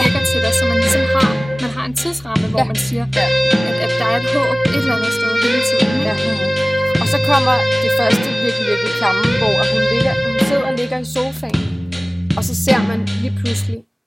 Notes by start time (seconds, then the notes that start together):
0.05 F2 C5, kick, closed hi-hat
0.44 closed hi-hat
0.82 snare, closed hi-hat
1.20 C#2, snare, closed hi-hat
1.59 closed hi-hat
1.97 closed hi-hat
2.36 C2, kick, closed hi-hat
2.75 closed hi-hat
3.13 C5, closed hi-hat
3.50 A#1, snare, closed hi-hat
3.89 closed hi-hat
4.27 closed hi-hat
4.65 G#1 A#4, kick, closed hi-hat
5.03 closed hi-hat
5.41 C5, closed hi-hat
5.79 G1, snare, closed hi-hat
6.18 closed hi-hat
6.56 closed hi-hat
6.95 G#1 C5, kick, closed hi-hat
7.33 closed hi-hat
7.71 closed hi-hat
8.09 A#1 C5, snare, closed hi-hat
8.49 closed hi-hat
8.68 A#4
8.86 A#4, closed hi-hat
9.23 C2 C5, kick, closed hi-hat
9.62 closed hi-hat
10.00 kick, closed hi-hat
10.39 D#2, snare, closed hi-hat
10.77 closed hi-hat
11.16 closed hi-hat
11.53 F2, kick, closed hi-hat
11.92 closed hi-hat
12.30 kick, closed hi-hat
12.68 G2, snare, closed hi-hat
13.07 closed hi-hat
13.45 closed hi-hat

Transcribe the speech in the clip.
tjekker til dig, så man ligesom har, man har en tidsramme, hvor Ja. ja. man siger, Ja. at, at der er et håb et eller andet sted hele tiden. Ikke? Ja. Mm. Og så kommer det første virkelig, virkelig klamme, hvor at hun, ligger, hun sidder og ligger i sofaen, og så ser man lige pludselig